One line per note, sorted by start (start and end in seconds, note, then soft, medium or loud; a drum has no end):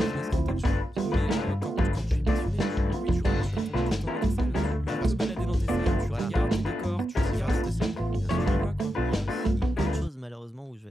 0.00 0.16 D3 medium
0.00 0.29 A3 medium
0.00 0.30 D4 medium
0.00 0.30 F4 medium
0.00 0.30 C5 medium
0.00 snare loud
0.00 closed hi-hat medium
0.16 muted clean electric guitar stroke soft
0.32 0.47 D2 medium
0.32 0.48 F3 medium
0.32 0.49 C4 medium
0.32 0.48 E4 medium
0.32 muted clean electric guitar stroke soft
0.32 kick medium
0.32 closed hi-hat medium
0.48 0.63 F1 loud
0.48 0.58 C4 medium
0.48 0.56 C4 soft
0.48 0.56 E4 soft
0.48 muted clean electric guitar stroke soft
0.64 0.79 G1 medium
0.64 0.81 G2 medium
0.64 0.81 D3 medium
0.64 0.79 A3 medium
0.64 0.73 B3 medium
0.64 0.79 D4 medium
0.64 0.80 F4 medium
0.64 0.80 B4 loud
0.64 kick loud
0.64 closed hi-hat medium
0.81 0.88 B3 soft
0.81 0.88 F4 soft
0.96 1.06 G3 medium
0.96 1.13 A3 medium
0.96 1.13 B3 medium
0.96 1.13 F4 medium
0.96 muted clean electric guitar stroke soft
0.96 muted fingered electric bass stroke soft
0.96 closed hi-hat medium
1.12 1.28 G2 loud
1.12 1.25 A3 medium
1.12 1.25 D4 medium
1.12 1.25 F4 medium
1.12 1.24 B4 medium
1.12 muted clean electric guitar stroke soft
1.12 kick medium
1.29 1.46 G2 medium
1.29 1.46 D3 medium
1.29 1.39 A3 medium
1.29 1.50 A3 medium
1.29 1.50 D4 medium
1.29 1.50 F4 loud
1.29 1.50 B4 medium
1.29 muted fingered electric bass stroke soft
1.29 snare loud
1.29 closed hi-hat medium
1.45 1.61 G2 medium
1.45 muted clean electric guitar stroke soft
1.62 1.78 A3 medium
1.62 1.77 B3 medium
1.62 1.77 F4 medium
1.62 muted clean electric guitar stroke medium
1.62 closed hi-hat medium
1.78 1.96 G1 medium
1.78 1.87 G3 medium
1.78 1.91 A3 medium
1.78 1.85 B3 soft
1.78 1.91 D4 medium
1.78 1.90 F4 medium
1.78 1.85 F4 soft
1.78 1.90 B4 medium
1.78 kick medium
1.94 2.24 A1 medium
1.94 2.02 B3 soft
1.94 2.02 F4 soft
1.94 muted clean electric guitar stroke soft
1.94 snare soft
1.94 closed hi-hat medium
2.11 2.28 G2 medium
2.11 2.28 D3 medium
2.11 kick loud
2.27 2.36 A3 medium
2.27 2.44 A3 medium
2.27 2.39 A3 medium
2.27 2.44 B3 medium
2.27 2.40 D4 medium
2.27 2.44 F4 medium
2.27 2.40 F4 medium
2.27 2.40 D5 medium
2.27 kick loud
2.27 open hi-hat medium
2.45 2.59 G1 loud
2.45 muted clean electric guitar stroke soft
2.59 2.77 G2 medium
2.59 2.77 D3 medium
2.59 2.68 G3 medium
2.59 2.91 A3 medium
2.59 2.91 D4 loud
2.59 2.91 F4 loud
2.59 2.91 B4 loud
2.59 snare loud
2.59 closed hi-hat medium
2.77 2.91 G2 medium
2.77 kick loud
2.92 3.09 A3 medium
2.92 3.09 B3 medium
2.92 3.09 F4 medium
2.92 muted clean electric guitar stroke soft
2.92 closed hi-hat medium
3.08 3.24 F1 medium
3.08 3.18 F3 medium
3.08 3.16 B3 soft
3.08 3.16 F4 soft
3.08 muted clean electric guitar stroke soft
3.08 kick medium
3.25 3.54 G1 medium
3.25 3.34 G3 medium
3.25 3.42 A3 medium
3.25 3.40 A3 medium
3.25 3.42 B3 medium
3.25 3.40 D4 medium
3.25 3.40 F4 medium
3.25 3.42 F4 loud
3.25 3.41 B4 medium
3.25 kick loud
3.25 crash medium
3.42 muted clean electric guitar stroke soft
3.57 3.74 G2 medium
3.57 3.74 D3 medium
3.57 3.66 A3 medium
3.57 muted clean electric guitar stroke soft
3.57 closed hi-hat medium
3.74 3.89 B1 medium
3.74 3.90 A3 medium
3.74 3.86 A3 soft
3.74 3.91 B3 medium
3.74 3.86 D4 medium
3.74 3.86 F4 medium
3.74 3.91 F4 medium
3.74 3.86 B4 medium
3.74 snare soft
3.90 4.05 G1 medium
3.90 4.07 G2 medium
3.90 4.07 D3 medium
3.90 muted clean electric guitar stroke soft
3.90 snare loud
3.90 closed hi-hat loud
4.07 4.23 A3 medium
4.07 4.22 A3 medium
4.07 4.22 B3 medium
4.07 4.22 D4 medium
4.07 4.21 F4 medium
4.07 4.22 F4 medium
4.07 4.23 B4 medium
4.22 4.38 G2 medium
4.22 4.32 A3 medium
4.22 4.30 B3 soft
4.22 4.30 F4 soft
4.22 muted clean electric guitar stroke soft
4.22 kick medium
4.22 closed hi-hat medium
4.38 4.48 B3 medium
4.38 muted clean electric guitar stroke medium
4.38 kick medium
4.54 4.85 D2 medium
4.54 4.65 G3 medium
4.54 4.76 A3 medium
4.54 4.72 B3 medium
4.54 4.71 D4 medium
4.54 4.70 F4 medium
4.54 4.72 F4 medium
4.54 4.70 B4 medium
4.54 snare soft
4.54 closed hi-hat medium
4.71 4.88 G2 medium
4.71 4.88 D3 medium
4.71 muted clean electric guitar stroke soft
4.87 4.99 A3 medium
4.87 5.04 B3 medium
4.87 5.00 D4 medium
4.87 5.00 F4 medium
4.87 5.05 F4 medium
4.87 5.00 B4 medium
4.87 closed hi-hat medium
5.03 5.19 B1 medium
5.03 5.14 A3 medium
5.03 muted clean electric guitar stroke soft
5.03 kick medium
5.20 5.30 A3 medium
5.20 muted clean electric guitar stroke soft
5.20 snare loud
5.20 closed hi-hat medium
5.36 5.52 A1 medium
5.36 5.54 A3 medium
5.36 5.54 B3 medium
5.36 5.54 F4 medium
5.36 muted clean electric guitar stroke soft
5.52 5.69 G1 medium
5.52 5.70 G2 medium
5.52 5.70 D3 medium
5.52 kick medium
5.52 open hi-hat medium
5.68 5.84 F1 medium
5.68 5.84 A3 medium
5.68 5.85 A3 medium
5.68 5.79 B3 medium
5.68 5.85 B3 medium
5.68 5.85 D4 medium
5.68 5.84 F4 medium
5.68 5.85 F4 medium
5.68 5.84 D5 medium
5.85 6.15 G1 medium
5.85 5.96 F3 medium
5.85 6.01 A3 medium
5.85 6.03 A3 medium
5.85 6.03 B3 medium
5.85 6.01 D4 medium
5.85 6.00 F4 medium
5.85 6.03 F4 loud
5.85 6.00 B4 medium
5.85 kick loud
5.85 closed hi-hat medium
6.01 muted clean electric guitar stroke soft
6.18 6.35 G2 medium
6.18 6.35 D3 medium
6.18 6.29 G3 medium
6.18 muted clean electric guitar stroke soft
6.18 closed hi-hat medium
6.34 6.50 A1 medium
6.34 6.52 A3 medium
6.34 6.47 A3 medium
6.34 6.52 B3 medium
6.34 6.47 D4 medium
6.34 6.47 F4 medium
6.34 6.52 F4 medium
6.34 6.46 B4 medium
6.34 muted clean electric guitar stroke soft
6.34 kick medium
6.50 6.66 G1 medium
6.50 6.68 G2 medium
6.50 6.68 D3 medium
6.50 6.61 A3 medium
6.50 muted clean electric guitar stroke soft
6.50 snare loud
6.50 closed hi-hat medium
6.65 6.82 A3 medium
6.65 6.84 A3 medium
6.65 6.84 B3 medium
6.65 6.82 D4 medium
6.65 6.82 F4 medium
6.65 6.84 F4 medium
6.65 6.82 B4 medium
6.65 muted clean electric guitar stroke soft
6.83 6.99 G2 loud
6.83 6.92 B3 soft
6.83 6.92 F4 soft
6.83 muted clean electric guitar stroke soft
6.83 closed hi-hat medium
6.99 7.09 B3 medium
6.99 muted clean electric guitar stroke medium
7.15 7.46 G1 medium
7.15 7.37 A3 medium
7.15 7.33 B3 medium
7.15 7.31 D4 loud
7.15 7.31 F4 medium
7.15 7.34 F4 medium
7.15 7.30 B4 loud
7.15 kick medium
7.15 snare soft
7.15 closed hi-hat medium
7.31 7.50 G2 medium
7.31 7.50 D3 medium
7.31 muted clean electric guitar stroke soft
7.31 closed hi-hat medium
7.48 7.61 A3 medium
7.48 7.58 B3 medium
7.48 7.66 B3 medium
7.48 7.61 D4 medium
7.48 7.61 F4 medium
7.48 7.66 F4 medium
7.48 7.61 B4 medium
7.48 kick medium
7.48 closed hi-hat medium
7.64 7.81 A1 medium
7.64 muted clean electric guitar stroke soft
7.64 closed hi-hat soft
7.80 7.91 A3 medium
7.80 muted clean electric guitar stroke soft
7.80 snare loud
7.80 closed hi-hat medium
7.96 8.14 A1 medium
7.96 8.15 A3 medium
7.96 8.15 B3 medium
7.96 8.15 F4 medium
7.96 muted clean electric guitar stroke soft
8.14 8.30 G1 loud
8.14 8.31 G2 medium
8.14 8.31 D3 medium
8.14 muted clean electric guitar stroke soft
8.14 open hi-hat medium
8.29 8.48 F1 loud
8.29 8.40 F3 medium
8.29 8.45 A3 medium
8.29 8.45 B3 medium
8.29 8.45 D4 medium
8.29 8.45 F4 medium
8.29 8.46 F4 medium
8.29 8.46 D5 medium
8.46 8.77 G1 medium
8.46 8.56 G3 medium
8.46 8.62 A3 loud
8.46 8.63 A3 medium
8.46 8.64 B3 medium
8.46 8.62 D4 loud
8.46 8.62 F4 loud
8.46 8.64 F4 medium
8.46 8.61 B4 medium
8.46 kick loud
8.46 closed hi-hat medium
8.62 muted clean electric guitar stroke medium
8.80 8.97 G2 medium
8.80 8.97 D3 medium
8.80 8.90 A3 medium
8.80 muted clean electric guitar stroke soft
8.80 closed hi-hat medium
8.95 9.12 B1 medium
8.95 9.08 A3 medium
8.95 9.13 A3 medium
8.95 9.13 B3 medium
8.95 9.08 D4 medium
8.95 9.08 F4 medium
8.95 9.13 F4 medium
8.95 9.08 B4 medium
9.12 9.28 G1 medium
9.12 9.30 G2 medium
9.12 9.30 D3 medium
9.12 muted clean electric guitar stroke medium
9.12 snare loud
9.12 closed hi-hat loud
9.28 9.46 A3 medium
9.28 9.43 A3 medium
9.28 9.45 B3 medium
9.28 9.43 D4 medium
9.28 9.44 F4 medium
9.28 9.45 F4 medium
9.28 9.44 B4 medium
9.44 9.61 G2 loud
9.44 9.55 A3 medium
9.44 9.53 B3 soft
9.44 9.53 F4 soft
9.44 muted clean electric guitar stroke soft
9.44 kick loud
9.44 closed hi-hat medium
9.62 9.72 B3 medium
9.62 muted clean electric guitar stroke soft
9.62 kick loud
9.77 10.07 D2 medium
9.77 9.88 G3 medium
9.77 9.98 A3 medium
9.77 9.95 B3 medium
9.77 9.94 D4 medium
9.77 9.93 F4 medium
9.77 9.95 F4 medium
9.77 9.93 B4 medium
9.77 snare soft
9.77 closed hi-hat medium
9.94 10.08 G2 medium
9.94 10.08 D3 medium
9.94 muted clean electric guitar stroke soft
9.94 closed hi-hat medium